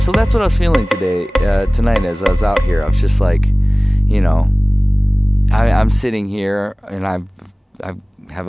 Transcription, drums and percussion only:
0, 0, Header, 1, 2, 480
1, 0, Start_track
1, 0, Tempo, 606061
1, 352, Time_signature, 4, 2, 24, 8
1, 6658, End_track
2, 0, Start_track
2, 0, Title_t, "Drums"
2, 5, Note_on_c, 9, 82, 55
2, 84, Note_off_c, 9, 82, 0
2, 112, Note_on_c, 9, 37, 89
2, 113, Note_on_c, 9, 36, 89
2, 191, Note_off_c, 9, 37, 0
2, 192, Note_off_c, 9, 36, 0
2, 247, Note_on_c, 9, 82, 49
2, 326, Note_off_c, 9, 82, 0
2, 591, Note_on_c, 9, 37, 90
2, 670, Note_off_c, 9, 37, 0
2, 723, Note_on_c, 9, 37, 96
2, 802, Note_off_c, 9, 37, 0
2, 1071, Note_on_c, 9, 37, 98
2, 1150, Note_off_c, 9, 37, 0
2, 1552, Note_on_c, 9, 37, 90
2, 1631, Note_off_c, 9, 37, 0
2, 1791, Note_on_c, 9, 37, 94
2, 1870, Note_off_c, 9, 37, 0
2, 2032, Note_on_c, 9, 37, 91
2, 2111, Note_off_c, 9, 37, 0
2, 6658, End_track
0, 0, End_of_file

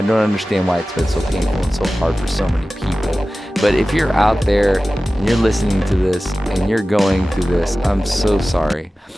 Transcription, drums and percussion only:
0, 0, Header, 1, 2, 480
1, 0, Start_track
1, 0, Key_signature, -2, "minor"
1, 0, Tempo, 428571
1, 1107, Time_signature, 4, 2, 24, 8
1, 9775, End_track
2, 0, Start_track
2, 0, Title_t, "Drums"
2, 1107, Note_on_c, 9, 36, 115
2, 1108, Note_on_c, 9, 37, 52
2, 1108, Note_on_c, 9, 42, 81
2, 1108, Note_on_c, 9, 49, 103
2, 1219, Note_off_c, 9, 36, 0
2, 1220, Note_off_c, 9, 37, 0
2, 1220, Note_off_c, 9, 42, 0
2, 1220, Note_off_c, 9, 49, 0
2, 1348, Note_on_c, 9, 42, 55
2, 1460, Note_off_c, 9, 42, 0
2, 1476, Note_on_c, 9, 42, 56
2, 1587, Note_off_c, 9, 42, 0
2, 1587, Note_on_c, 9, 42, 82
2, 1699, Note_off_c, 9, 42, 0
2, 1827, Note_on_c, 9, 36, 64
2, 1827, Note_on_c, 9, 42, 54
2, 1939, Note_off_c, 9, 36, 0
2, 1939, Note_off_c, 9, 42, 0
2, 2067, Note_on_c, 9, 38, 121
2, 2067, Note_on_c, 9, 42, 88
2, 2179, Note_off_c, 9, 38, 0
2, 2179, Note_off_c, 9, 42, 0
2, 2436, Note_on_c, 9, 42, 56
2, 2547, Note_off_c, 9, 42, 0
2, 2547, Note_on_c, 9, 42, 82
2, 2659, Note_off_c, 9, 42, 0
2, 2676, Note_on_c, 9, 37, 82
2, 2787, Note_on_c, 9, 36, 103
2, 2788, Note_off_c, 9, 37, 0
2, 2899, Note_off_c, 9, 36, 0
2, 3027, Note_on_c, 9, 37, 53
2, 3027, Note_on_c, 9, 42, 83
2, 3139, Note_off_c, 9, 37, 0
2, 3139, Note_off_c, 9, 42, 0
2, 3268, Note_on_c, 9, 42, 52
2, 3380, Note_off_c, 9, 42, 0
2, 3395, Note_on_c, 9, 42, 57
2, 3507, Note_off_c, 9, 42, 0
2, 3507, Note_on_c, 9, 42, 84
2, 3619, Note_off_c, 9, 42, 0
2, 3747, Note_on_c, 9, 42, 56
2, 3859, Note_off_c, 9, 42, 0
2, 3987, Note_on_c, 9, 38, 127
2, 3987, Note_on_c, 9, 42, 83
2, 4099, Note_off_c, 9, 38, 0
2, 4099, Note_off_c, 9, 42, 0
2, 4356, Note_on_c, 9, 37, 74
2, 4356, Note_on_c, 9, 42, 56
2, 4468, Note_off_c, 9, 37, 0
2, 4468, Note_off_c, 9, 42, 0
2, 4468, Note_on_c, 9, 42, 83
2, 4580, Note_off_c, 9, 42, 0
2, 4707, Note_on_c, 9, 37, 60
2, 4819, Note_off_c, 9, 37, 0
2, 4947, Note_on_c, 9, 36, 125
2, 4948, Note_on_c, 9, 37, 49
2, 4948, Note_on_c, 9, 42, 77
2, 5059, Note_off_c, 9, 36, 0
2, 5060, Note_off_c, 9, 37, 0
2, 5060, Note_off_c, 9, 42, 0
2, 5188, Note_on_c, 9, 42, 54
2, 5300, Note_off_c, 9, 42, 0
2, 5316, Note_on_c, 9, 42, 54
2, 5428, Note_off_c, 9, 42, 0
2, 5428, Note_on_c, 9, 42, 81
2, 5540, Note_off_c, 9, 42, 0
2, 5667, Note_on_c, 9, 36, 68
2, 5668, Note_on_c, 9, 42, 53
2, 5779, Note_off_c, 9, 36, 0
2, 5780, Note_off_c, 9, 42, 0
2, 5908, Note_on_c, 9, 38, 127
2, 5908, Note_on_c, 9, 42, 82
2, 6020, Note_off_c, 9, 38, 0
2, 6020, Note_off_c, 9, 42, 0
2, 6276, Note_on_c, 9, 42, 52
2, 6388, Note_off_c, 9, 42, 0
2, 6388, Note_on_c, 9, 42, 80
2, 6500, Note_off_c, 9, 42, 0
2, 6516, Note_on_c, 9, 37, 75
2, 6627, Note_on_c, 9, 36, 117
2, 6628, Note_off_c, 9, 37, 0
2, 6739, Note_off_c, 9, 36, 0
2, 6868, Note_on_c, 9, 37, 52
2, 6868, Note_on_c, 9, 42, 81
2, 6980, Note_off_c, 9, 37, 0
2, 6980, Note_off_c, 9, 42, 0
2, 7107, Note_on_c, 9, 42, 51
2, 7219, Note_off_c, 9, 42, 0
2, 7235, Note_on_c, 9, 42, 49
2, 7347, Note_off_c, 9, 42, 0
2, 7347, Note_on_c, 9, 42, 76
2, 7459, Note_off_c, 9, 42, 0
2, 7588, Note_on_c, 9, 42, 53
2, 7700, Note_off_c, 9, 42, 0
2, 7827, Note_on_c, 9, 38, 121
2, 7827, Note_on_c, 9, 42, 84
2, 7939, Note_off_c, 9, 38, 0
2, 7939, Note_off_c, 9, 42, 0
2, 8195, Note_on_c, 9, 37, 75
2, 8195, Note_on_c, 9, 42, 52
2, 8307, Note_off_c, 9, 37, 0
2, 8307, Note_off_c, 9, 42, 0
2, 8308, Note_on_c, 9, 42, 78
2, 8420, Note_off_c, 9, 42, 0
2, 8548, Note_on_c, 9, 37, 60
2, 8660, Note_off_c, 9, 37, 0
2, 8787, Note_on_c, 9, 36, 122
2, 8787, Note_on_c, 9, 37, 53
2, 8787, Note_on_c, 9, 42, 75
2, 8899, Note_off_c, 9, 36, 0
2, 8899, Note_off_c, 9, 37, 0
2, 8899, Note_off_c, 9, 42, 0
2, 9027, Note_on_c, 9, 42, 53
2, 9139, Note_off_c, 9, 42, 0
2, 9155, Note_on_c, 9, 42, 51
2, 9266, Note_off_c, 9, 42, 0
2, 9266, Note_on_c, 9, 42, 79
2, 9378, Note_off_c, 9, 42, 0
2, 9507, Note_on_c, 9, 36, 62
2, 9507, Note_on_c, 9, 42, 51
2, 9619, Note_off_c, 9, 36, 0
2, 9619, Note_off_c, 9, 42, 0
2, 9775, End_track
0, 0, End_of_file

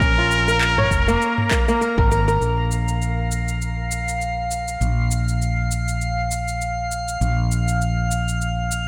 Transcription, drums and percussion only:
0, 0, Header, 1, 2, 480
1, 0, Start_track
1, 0, Key_signature, -5, "minor"
1, 0, Tempo, 600000
1, 9, Time_signature, 4, 2, 24, 8
1, 7102, End_track
2, 0, Start_track
2, 0, Title_t, "Drums"
2, 7, Note_on_c, 9, 36, 105
2, 12, Note_on_c, 9, 82, 29
2, 87, Note_off_c, 9, 36, 0
2, 92, Note_off_c, 9, 82, 0
2, 251, Note_on_c, 9, 82, 72
2, 331, Note_off_c, 9, 82, 0
2, 386, Note_on_c, 9, 82, 42
2, 466, Note_off_c, 9, 82, 0
2, 488, Note_on_c, 9, 39, 79
2, 493, Note_on_c, 9, 82, 32
2, 568, Note_off_c, 9, 39, 0
2, 573, Note_off_c, 9, 82, 0
2, 623, Note_on_c, 9, 45, 81
2, 703, Note_off_c, 9, 45, 0
2, 728, Note_on_c, 9, 36, 58
2, 733, Note_on_c, 9, 82, 70
2, 808, Note_off_c, 9, 36, 0
2, 813, Note_off_c, 9, 82, 0
2, 867, Note_on_c, 9, 82, 39
2, 947, Note_off_c, 9, 82, 0
2, 976, Note_on_c, 9, 82, 31
2, 1056, Note_off_c, 9, 82, 0
2, 1104, Note_on_c, 9, 45, 64
2, 1184, Note_off_c, 9, 45, 0
2, 1208, Note_on_c, 9, 39, 73
2, 1209, Note_on_c, 9, 36, 98
2, 1213, Note_on_c, 9, 82, 70
2, 1288, Note_off_c, 9, 39, 0
2, 1289, Note_off_c, 9, 36, 0
2, 1293, Note_off_c, 9, 82, 0
2, 1347, Note_on_c, 9, 82, 42
2, 1427, Note_off_c, 9, 82, 0
2, 1454, Note_on_c, 9, 82, 33
2, 1534, Note_off_c, 9, 82, 0
2, 1583, Note_on_c, 9, 36, 107
2, 1663, Note_off_c, 9, 36, 0
2, 1693, Note_on_c, 9, 82, 71
2, 1773, Note_off_c, 9, 82, 0
2, 1827, Note_on_c, 9, 82, 43
2, 1907, Note_off_c, 9, 82, 0
2, 1934, Note_on_c, 9, 82, 25
2, 2014, Note_off_c, 9, 82, 0
2, 2172, Note_on_c, 9, 82, 65
2, 2252, Note_off_c, 9, 82, 0
2, 2307, Note_on_c, 9, 82, 36
2, 2387, Note_off_c, 9, 82, 0
2, 2415, Note_on_c, 9, 82, 28
2, 2495, Note_off_c, 9, 82, 0
2, 2654, Note_on_c, 9, 82, 63
2, 2734, Note_off_c, 9, 82, 0
2, 2788, Note_on_c, 9, 82, 36
2, 2868, Note_off_c, 9, 82, 0
2, 2894, Note_on_c, 9, 82, 26
2, 2974, Note_off_c, 9, 82, 0
2, 3133, Note_on_c, 9, 82, 69
2, 3213, Note_off_c, 9, 82, 0
2, 3267, Note_on_c, 9, 82, 38
2, 3347, Note_off_c, 9, 82, 0
2, 3372, Note_on_c, 9, 82, 30
2, 3452, Note_off_c, 9, 82, 0
2, 3610, Note_on_c, 9, 82, 61
2, 3690, Note_off_c, 9, 82, 0
2, 3745, Note_on_c, 9, 82, 38
2, 3825, Note_off_c, 9, 82, 0
2, 3851, Note_on_c, 9, 82, 28
2, 3931, Note_off_c, 9, 82, 0
2, 4091, Note_on_c, 9, 82, 71
2, 4171, Note_off_c, 9, 82, 0
2, 4228, Note_on_c, 9, 82, 39
2, 4308, Note_off_c, 9, 82, 0
2, 4335, Note_on_c, 9, 82, 32
2, 4415, Note_off_c, 9, 82, 0
2, 4572, Note_on_c, 9, 82, 61
2, 4652, Note_off_c, 9, 82, 0
2, 4705, Note_on_c, 9, 82, 36
2, 4785, Note_off_c, 9, 82, 0
2, 4812, Note_on_c, 9, 82, 28
2, 4892, Note_off_c, 9, 82, 0
2, 5050, Note_on_c, 9, 82, 67
2, 5130, Note_off_c, 9, 82, 0
2, 5185, Note_on_c, 9, 82, 39
2, 5265, Note_off_c, 9, 82, 0
2, 5292, Note_on_c, 9, 82, 31
2, 5372, Note_off_c, 9, 82, 0
2, 5533, Note_on_c, 9, 82, 63
2, 5613, Note_off_c, 9, 82, 0
2, 5667, Note_on_c, 9, 82, 42
2, 5747, Note_off_c, 9, 82, 0
2, 5772, Note_on_c, 9, 82, 28
2, 5852, Note_off_c, 9, 82, 0
2, 6014, Note_on_c, 9, 82, 69
2, 6094, Note_off_c, 9, 82, 0
2, 6146, Note_on_c, 9, 82, 40
2, 6226, Note_off_c, 9, 82, 0
2, 6253, Note_on_c, 9, 82, 30
2, 6333, Note_off_c, 9, 82, 0
2, 6491, Note_on_c, 9, 82, 63
2, 6571, Note_off_c, 9, 82, 0
2, 6627, Note_on_c, 9, 82, 38
2, 6707, Note_off_c, 9, 82, 0
2, 6732, Note_on_c, 9, 82, 30
2, 6812, Note_off_c, 9, 82, 0
2, 6973, Note_on_c, 9, 82, 67
2, 7053, Note_off_c, 9, 82, 0
2, 7102, End_track
0, 0, End_of_file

